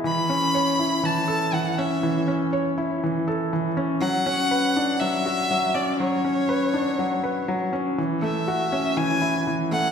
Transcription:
<<
  \new Staff \with { instrumentName = "Violin" } { \time 4/4 \key a \major \tempo 4 = 121 b''2 a''4 fis''8 e''8~ | e''8 r2. r8 | fis''2 e''4. d''8 | cis''2.~ cis''8 r8 |
r8 e''4. gis''4 r8 fis''8 | }
  \new Staff \with { instrumentName = "Felt piano" } { \time 4/4 \key a \major e8 cis'8 cis''8 e'8 e8 a'8 e8 cis'8 | e8 cis'8 cis''8 e'8 e8 a'8 e8 cis'8 | fis8 cis'8 b'8 d'8 fis8 fis'8 fis8 cis'8 | fis8 cis'8 b'8 d'8 fis8 b'8 fis8 cis'8 |
e8 a8 fis'8 cis'8 e8 e'8 e8 a8 | }
>>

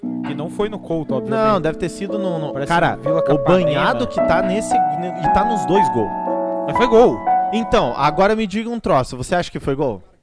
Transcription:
\new Staff \with { instrumentName = "Grand piano" } { \time 4/4 \key b \dorian \tempo 4 = 58 << { r2. cis''8 d''8 | e''8 fis''8 gis''8 a''4 b''8 fis''4 | } \\ { b,,4 a4 <e' cis''>2 | b,,4 fis4 <e' cis''>2 | } >> }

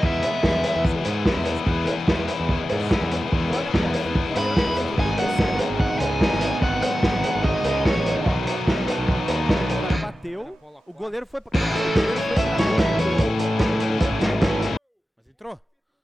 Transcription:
<<
  \new Staff \with { instrumentName = "Lead electric guitar" } { \time 4/4 \key e \major \tempo 4 = 146 e''2 r2 | r1 | r2 r8 b''4 r8 | gis''8 fis''4 r8 fis''8 gis''4. |
fis''8 fis''4. dis''4 cis''8. r16 | r1 | r1 | r8 a'4 cis''8 e''8 cis''8 e''8 cis''8 |
r1 | }
  \new Staff \with { instrumentName = "Overdriven electric guitar" } { \time 4/4 \key e \major r1 | r1 | r1 | gis,8 fis8 b8 gis'8 dis'8 gis'8 b8 dis'8 |
gis,8 fis8 b8 gis'8 dis'8 gis'8 b8 dis'8 | b,8 fis8 b8 a'8 dis'8 a'8 b8 dis'8 | r1 | r8 <e a cis' a'>8 r4 <e a cis' a'>8 r8 <e a cis' a'>8 r8 |
r8 <e a cis' a'>8 r4 <e a cis' a'>8 r8 <e a cis' a'>8 r8 | }
  \new Staff \with { instrumentName = "Distorted electric guitar" } { \time 4/4 \key e \major <e gis b e'>8 <gis b e'>8 <e gis b e'>8 <gis b e'>4 <gis b e'>8 <e gis b e'>4 | <e gis b e'>8 <gis b e'>8 <e gis b e'>8 <gis b e'>4 <gis b e'>8 <e gis b e'>4 | <e gis b e'>8 <gis b e'>8 <e gis b e'>8 <gis b e'>4 <gis b e'>8 <e gis b e'>4 | <gis, dis gis b dis'>8 <gis b dis'>8 <gis, dis gis b dis'>8 <gis b dis'>4 <gis b dis'>8 <dis gis b dis'>4 |
<gis, dis gis b dis'>8 <gis b dis'>8 <gis, dis gis b dis'>8 <gis b dis'>4 <gis b dis'>8 <dis gis b dis'>4 | <b, dis fis b dis'>8 <fis b dis'>8 <b, dis fis b dis'>8 <fis b dis'>4 <fis b dis'>8 <dis fis b dis'>4 | r1 | <a, e a cis' e'>4 <e a cis' e'>8 <a cis' e'>8 <a, e a cis' e'>8 <a cis' e'>8 <e a cis' e'>4 |
<a, e a cis' e'>4 <e a cis' e'>8 <a cis' e'>8 <a, e a cis' e'>8 <a cis' e'>8 <e a cis' e'>4 | }
  \new Staff \with { instrumentName = "Fingered electric bass" } { \clef bass \time 4/4 \key e \major e,8 r8 e,8 r16 e,8 r16 gis,8 r16 e,8 r16 | e,8 r8 e,8 r16 e,8 r16 gis,8 r16 e,8 r16 | e,8 r8 e,8 r16 e,8 r16 gis,8 r16 e,8 r16 | gis,,8 r8 gis,,8 r16 gis,,8 r16 cis,8 r16 gis,,8 r16 |
gis,,8 r8 gis,,8 r16 gis,,8 r16 cis,8 r16 a,,8 r16 | b,,8 r8 b,,8 r16 b,,8 r16 dis,8 r16 b,,8 r16 | r1 | a,,8 r4. r16 a,,16 a,,16 a,16 a,,8 e,8 |
a,2 r16 a,,16 gis,,4~ gis,,16 gis,,16 | }
  \new DrumStaff \with { instrumentName = "Drums" } \drummode { \time 4/4 bd8 hh8 <bd sn>8 hh8 bd8 hh8 <bd sn>8 hh8 | bd8 hh8 <bd sn>8 hh8 bd8 hh8 <bd sn>8 hh8 | bd8 hh8 <bd sn>8 hh8 bd8 hh8 <bd sn>8 hh8 | bd8 hh8 <bd sn>8 hh8 bd8 hh8 <bd sn>16 sn16 hh8 |
bd8 hh8 <bd sn>8 hh8 bd8 hh8 <bd sn>8 hh8 | bd8 hh8 <bd sn>8 hh8 bd8 hh8 <bd sn>8 hh8 | <cymc bd>4 r4 r4 r4 | <cymc bd>8 hh8 <hh bd sn>8 hh8 <hh bd>8 <hh sn>8 <hh bd sn>8 hh8 |
<hh bd>8 hh8 <hh bd sn>8 hh8 <hh bd>8 <hh sn>8 <hh bd sn>8 <hh sn>8 | }
>>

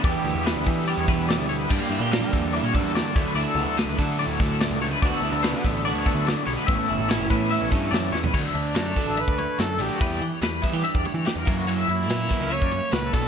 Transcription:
<<
  \new Staff \with { instrumentName = "Clean electric guitar" } { \time 4/4 \key d \major \tempo 4 = 144 d''16 g'8 g'16 b'8 a'8 d''16 cis''16 b'8 d''8 cis''16 b'16 | d''16 g'8 g'16 bes'8 a'8 d''16 cis''16 a'8 d''8 cis''16 b'16 | d''16 a'8 a'16 b'8 a'8 d''16 cis''16 a'8 d''8 cis''16 b'16 | d''16 a'8 a'16 b'8 a'8 d''16 cis''16 a'8 d''8 cis''16 b'16 |
e''16 a'8 a'16 cis''8 b'8 e''16 cis''16 a'8 d''8 cis''16 b'16 | cis''16 e''8 d''16 cis''8 r16 a'16 e''16 d''16 cis''8 fis'16 a'8 fis'16 | b'16 d''8 cis''16 b'8 r16 g'16 e''16 d''16 cis''8 g'16 bes'8 fis'16 | cis''16 e''8 d''16 cis''8 r16 ais'16 e''16 d''16 cis''8 fis'16 a'8 fis'16 | }
  \new Staff \with { instrumentName = "Trumpet" } { \time 4/4 \key d \major r1 | r1 | r1 | r1 |
r1 | r8 d'4. b'4 a'8 g'8~ | g'8 r2. r8 | r8 e'4. cis''4 b'8 a'8 | }
  \new Staff \with { instrumentName = "Clean electric guitar" } { \time 4/4 \key d \major << { <e g d' g'>8 g'8 d'8 g8 g'8 d'4 g8 | g16 bes16 e'16 g'16 d'8 bes8 e'16 fis'16 d'4 a8 | e'8 b16 r16 a8 a'4. a8 a8 | <d a b fis'>8 e'16 r16 b8 a8 fis'8 b4 g16 a16 |
b8 e'8 cis'8 b8 e'8 cis'4 b8 | r4 g16 a16 a'8 d'8 a4. | r4 g8 e'16 g'16 d'4. r8 | r8 ais8 b16 cis'16 b16 cis'16 ais4. r8 | } \\ { e,4 e4. b,4. | g,4 d4. d4 d,8~ | d,2 a,4. d,8 | d,4 d4. d,4. |
a,4 e4. e,4. | d,8 d2. d,8 | e,8 e2 d,8 e,8 fis,8 | fis2~ fis8 g,8 ais,8 b,8 | } >> }
  \new Staff \with { instrumentName = "Overdriven electric guitar" } { \time 4/4 \key d \major <e g b e'>8 <g b e'>8 <e g b e'>8 <e g b e'>8 <e g b e'>8 <g b e'>8 <e g b e'>8 <g b e'>8 | <g, d g bes d'>8 <g bes d'>8 <d g bes d'>8 <g, d g bes d'>8 <d g bes d'>8 <g bes d'>8 <g, d g bes d'>8 <d fis a d'>8 | <d fis a d'>8 <fis a d'>8 <d fis a d'>8 <d fis a d'>8 <d fis a d'>8 <fis a d'>8 <d fis a d'>8 <fis a d'>8 | <d fis b d'>8 <fis b d'>8 <d fis b d'>8 <d fis b d'>8 <d fis b d'>8 <fis b d'>8 <d fis b d'>8 <fis b d'>8 |
<a, e a cis' e'>8 <a cis' e'>8 <e a cis' e'>8 <a, e a cis' e'>8 <e a cis' e'>8 <a cis' e'>8 <a, e a cis' e'>8 <a cis' e'>8 | <d fis a d'>8 r4 <d fis a d'>8 r4. <d fis a d'>8 | <e g b e'>8 r4 <e g b e'>8 r4. <cis e ais e'>8 | <cis e ais e'>8 r4 <cis e ais e'>8 r4. <b, fis b d'>8 | }
  \new Staff \with { instrumentName = "Picked electric bass" } { \clef bass \time 4/4 \key d \major e,16 r16 d,16 e,8 d,16 e8. e,16 e,8. d,8. | g,16 r16 g,16 bes,8 g16 e,8. bes,8 e,8 r16 d,16 r16 | d,16 r16 cis,16 d,8 cis,16 d8. d,16 d,8. cis,8. | d,16 r16 d,16 d,8 d16 a,,8. d,8 d,8 r16 b,,16 r16 |
a,,16 r16 fis,,16 a,,8 fis,,16 a,8. a,,16 g,8 fis,8 e,8 | d,16 r16 d,8 fis,8 r16 a,,8 d,8 r16 fis,8 a,,16 r16 | e,8 e16 r16 e,8 r16 e16 r16 e,16 r16 e16 r16 e,16 fis,8~ | fis,8 fis,8 ais,8 r16 cis,8 fis,8 r16 cis,8 b,,16 r16 | }
  \new DrumStaff \with { instrumentName = "Drums" } \drummode { \time 4/4 <hho bd>4 <hho sn>8 bd8 hho8 bd8 <hho sn>4 | <cymc bd>4 <hho sn>8 bd8 hho8 bd8 <hho sn>8 bd8 | hho4 <hho sn>8 bd8 hho8 bd8 <hho sn>4 | <hho bd>4 <hho sn>8 bd8 hho8 bd8 <hho sn>4 |
<hho bd>4 <hho sn>8 bd8 hho8 bd8 <hho sn>8 sn16 tomfh16 | <cymc bd>8 cymr8 <cymr sn>8 <bd cymr>8 cymr16 bd16 cymr8 <cymr sn>8 cymr8 | <bd cymr>8 cymr8 <cymr sn>8 <bd cymr sn>16 sn16 cymr16 bd16 cymr8 <cymr sn>8 <bd cymr>8 | cymr8 cymr16 sn16 <cymr sn>8 <bd cymr>8 cymr16 bd16 cymr8 <cymr sn>8 <bd cymr>8 | }
>>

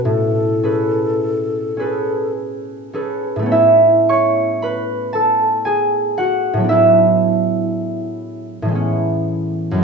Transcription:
<<
  \new Staff \with { instrumentName = "Flute" } { \time 3/4 \key a \major \tempo 4 = 56 a'2 r4 | r2. | r2. | }
  \new Staff \with { instrumentName = "Harp" } { \time 3/4 \key a \major << { r2. | <e' e''>8 <cis'' cis'''>8 <b' b''>8 <a' a''>8 <gis' gis''>8 <fis' fis''>8 | <e' e''>2. | } \\ { <a, a cis' a' b'>8 <cis' gis' a' b'>4 <cis' gis' a' b'>4 <cis' gis' a' b'>8~ | <cis' gis' a' b'>2.~ | <cis' gis' a' b'>2. | } >> }
  \new Staff \with { instrumentName = "Harp" } { \time 3/4 \key a \major r2. | <a, a b cis'>2. | <a, fis b d'>2 <a, e gis b cis'>4 | }
>>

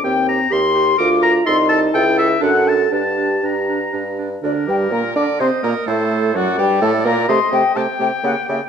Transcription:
<<
  \new Staff \with { instrumentName = "Flute" } { \time 3/4 \key g \minor \tempo 4 = 125 g''8 bes''8 c'''4 d'''8 bes''8 | c'''8 a''8 g''8 e''8 fis''8 a''8 | a''4 bes''4. r8 | d''8 g''8 bes''8 d'''8 c'''8 bes''8 |
a''4 fis''8 g''8 a''8 bes''8 | c'''8 g''8 a''8 g''8 fis''8 e''8 | }
  \new Staff \with { instrumentName = "Oboe" } { \time 3/4 \key g \minor g''8 bes''8 c'''4 d'''8 bes''8 | c'''8 a''8 g''8 e''8 fis''8 a''8 | a''4 bes''4. r8 | bes'2 ees''4 |
c''4 d''4 d''4 | ees''4 g''2 | }
  \new Staff \with { instrumentName = "Clarinet" } { \time 3/4 \key g \minor g'8 g'8 g'8 g'8 bes'8 bes'8 | a'8 a'8 a'8 a'8 d'8 d'8 | d'8 d'8 d'8 d'8 d'8 d'8 | d'8 g'8 bes'8 d''8 c''8 bes'8 |
a'4 fis'8 g'8 a'8 bes'8 | g'8 g'8 g'8 g'8 g'8 g'8 | }
  \new Staff \with { instrumentName = "French horn" } { \time 3/4 \key g \minor c'4 g'4 f'4 | ees'4 e'4 a'4 | g'2~ g'8 r8 | d8 g8 bes8 d'8 c'8 bes8 |
a4 fis8 g8 a8 bes8 | a8 a8 a8 a8 ais8 ais8 | }
  \new Staff \with { instrumentName = "Bassoon" } { \clef bass \time 3/4 \key g \minor ees,4 ees,4 d,4 | c,4 cis,4 fis,4 | g,4 g,4 g,4 | d,8 g,8 bes,8 d8 c8 bes,8 |
a,4 fis,8 g,8 a,8 bes,8 | c8 c8 c8 c8 cis8 cis8 | }
>>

